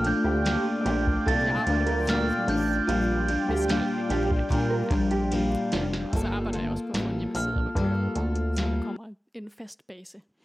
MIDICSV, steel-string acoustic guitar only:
0, 0, Header, 1, 2, 480
1, 0, Start_track
1, 0, Key_signature, -2, "major"
1, 0, Tempo, 811908
1, 1706, Time_signature, 4, 2, 24, 8
1, 5301, End_track
2, 0, Start_track
2, 0, Title_t, "Steel-string acoustic guitar"
2, 0, Program_c, 0, 25
2, 21, Note_on_c, 0, 65, 59
2, 34, Note_on_c, 0, 62, 51
2, 42, Note_on_c, 0, 57, 48
2, 261, Note_off_c, 0, 57, 0
2, 264, Note_off_c, 0, 65, 0
2, 265, Note_on_c, 0, 46, 80
2, 266, Note_off_c, 0, 62, 0
2, 268, Note_on_c, 0, 57, 91
2, 273, Note_on_c, 0, 62, 96
2, 279, Note_on_c, 0, 65, 97
2, 498, Note_off_c, 0, 65, 0
2, 505, Note_on_c, 0, 65, 54
2, 506, Note_off_c, 0, 46, 0
2, 508, Note_off_c, 0, 57, 0
2, 508, Note_off_c, 0, 62, 0
2, 515, Note_on_c, 0, 62, 57
2, 529, Note_on_c, 0, 57, 48
2, 742, Note_on_c, 0, 46, 63
2, 743, Note_off_c, 0, 57, 0
2, 746, Note_off_c, 0, 65, 0
2, 749, Note_off_c, 0, 62, 0
2, 750, Note_on_c, 0, 57, 60
2, 756, Note_on_c, 0, 62, 75
2, 764, Note_on_c, 0, 65, 77
2, 977, Note_off_c, 0, 65, 0
2, 984, Note_off_c, 0, 46, 0
2, 984, Note_on_c, 0, 65, 58
2, 988, Note_off_c, 0, 57, 0
2, 989, Note_off_c, 0, 62, 0
2, 996, Note_on_c, 0, 62, 61
2, 1004, Note_on_c, 0, 57, 53
2, 1218, Note_on_c, 0, 46, 77
2, 1220, Note_off_c, 0, 57, 0
2, 1222, Note_off_c, 0, 62, 0
2, 1225, Note_off_c, 0, 65, 0
2, 1227, Note_on_c, 0, 57, 89
2, 1229, Note_on_c, 0, 62, 80
2, 1237, Note_on_c, 0, 65, 83
2, 1451, Note_off_c, 0, 65, 0
2, 1458, Note_on_c, 0, 65, 57
2, 1462, Note_off_c, 0, 46, 0
2, 1464, Note_off_c, 0, 62, 0
2, 1467, Note_off_c, 0, 57, 0
2, 1471, Note_on_c, 0, 62, 53
2, 1481, Note_on_c, 0, 57, 48
2, 1699, Note_on_c, 0, 46, 79
2, 1702, Note_off_c, 0, 65, 0
2, 1705, Note_off_c, 0, 57, 0
2, 1705, Note_off_c, 0, 62, 0
2, 1708, Note_on_c, 0, 55, 88
2, 1712, Note_on_c, 0, 62, 91
2, 1714, Note_on_c, 0, 65, 88
2, 1933, Note_off_c, 0, 65, 0
2, 1940, Note_on_c, 0, 65, 58
2, 1942, Note_off_c, 0, 46, 0
2, 1946, Note_off_c, 0, 55, 0
2, 1947, Note_off_c, 0, 62, 0
2, 1954, Note_on_c, 0, 62, 59
2, 1962, Note_on_c, 0, 55, 49
2, 2178, Note_on_c, 0, 46, 92
2, 2179, Note_off_c, 0, 55, 0
2, 2183, Note_off_c, 0, 62, 0
2, 2183, Note_off_c, 0, 65, 0
2, 2186, Note_on_c, 0, 55, 89
2, 2190, Note_on_c, 0, 62, 97
2, 2193, Note_on_c, 0, 65, 102
2, 2414, Note_off_c, 0, 65, 0
2, 2421, Note_off_c, 0, 46, 0
2, 2421, Note_on_c, 0, 65, 63
2, 2423, Note_off_c, 0, 62, 0
2, 2425, Note_off_c, 0, 55, 0
2, 2430, Note_on_c, 0, 62, 54
2, 2441, Note_on_c, 0, 55, 51
2, 2654, Note_on_c, 0, 46, 80
2, 2657, Note_off_c, 0, 55, 0
2, 2663, Note_off_c, 0, 65, 0
2, 2665, Note_off_c, 0, 62, 0
2, 2665, Note_on_c, 0, 55, 83
2, 2672, Note_on_c, 0, 62, 73
2, 2676, Note_on_c, 0, 65, 80
2, 2892, Note_off_c, 0, 65, 0
2, 2899, Note_off_c, 0, 46, 0
2, 2899, Note_on_c, 0, 65, 60
2, 2900, Note_off_c, 0, 62, 0
2, 2905, Note_off_c, 0, 55, 0
2, 2907, Note_on_c, 0, 62, 60
2, 2918, Note_on_c, 0, 55, 58
2, 3140, Note_on_c, 0, 46, 80
2, 3141, Note_off_c, 0, 55, 0
2, 3142, Note_off_c, 0, 65, 0
2, 3146, Note_off_c, 0, 62, 0
2, 3148, Note_on_c, 0, 55, 88
2, 3153, Note_on_c, 0, 62, 93
2, 3157, Note_on_c, 0, 65, 100
2, 3376, Note_off_c, 0, 65, 0
2, 3382, Note_off_c, 0, 46, 0
2, 3383, Note_on_c, 0, 65, 59
2, 3386, Note_off_c, 0, 55, 0
2, 3387, Note_off_c, 0, 62, 0
2, 3394, Note_on_c, 0, 62, 62
2, 3408, Note_on_c, 0, 55, 57
2, 3619, Note_off_c, 0, 55, 0
2, 3624, Note_off_c, 0, 65, 0
2, 3626, Note_on_c, 0, 55, 73
2, 3629, Note_off_c, 0, 62, 0
2, 3632, Note_on_c, 0, 58, 79
2, 3636, Note_on_c, 0, 65, 80
2, 3642, Note_on_c, 0, 69, 82
2, 3853, Note_off_c, 0, 69, 0
2, 3860, Note_on_c, 0, 69, 55
2, 3865, Note_off_c, 0, 55, 0
2, 3867, Note_off_c, 0, 65, 0
2, 3868, Note_off_c, 0, 58, 0
2, 3874, Note_on_c, 0, 65, 47
2, 3882, Note_on_c, 0, 58, 51
2, 4103, Note_off_c, 0, 58, 0
2, 4103, Note_off_c, 0, 69, 0
2, 4104, Note_on_c, 0, 55, 61
2, 4109, Note_off_c, 0, 65, 0
2, 4110, Note_on_c, 0, 58, 69
2, 4117, Note_on_c, 0, 65, 68
2, 4125, Note_on_c, 0, 69, 66
2, 4342, Note_off_c, 0, 69, 0
2, 4344, Note_off_c, 0, 55, 0
2, 4347, Note_off_c, 0, 58, 0
2, 4349, Note_on_c, 0, 69, 48
2, 4351, Note_off_c, 0, 65, 0
2, 4358, Note_on_c, 0, 65, 48
2, 4369, Note_on_c, 0, 58, 40
2, 4587, Note_off_c, 0, 69, 0
2, 4588, Note_off_c, 0, 58, 0
2, 4590, Note_on_c, 0, 55, 68
2, 4591, Note_off_c, 0, 65, 0
2, 4595, Note_on_c, 0, 58, 70
2, 4602, Note_on_c, 0, 65, 79
2, 4607, Note_on_c, 0, 69, 83
2, 4824, Note_off_c, 0, 69, 0
2, 4828, Note_off_c, 0, 55, 0
2, 4830, Note_off_c, 0, 58, 0
2, 4831, Note_on_c, 0, 69, 56
2, 4834, Note_off_c, 0, 65, 0
2, 4841, Note_on_c, 0, 65, 51
2, 4851, Note_on_c, 0, 58, 40
2, 5063, Note_on_c, 0, 55, 60
2, 5065, Note_off_c, 0, 58, 0
2, 5068, Note_off_c, 0, 69, 0
2, 5072, Note_on_c, 0, 58, 62
2, 5073, Note_off_c, 0, 65, 0
2, 5080, Note_on_c, 0, 65, 58
2, 5086, Note_on_c, 0, 69, 67
2, 5299, Note_off_c, 0, 69, 0
2, 5301, Note_off_c, 0, 55, 0
2, 5301, Note_off_c, 0, 58, 0
2, 5301, Note_off_c, 0, 65, 0
2, 5301, End_track
0, 0, End_of_file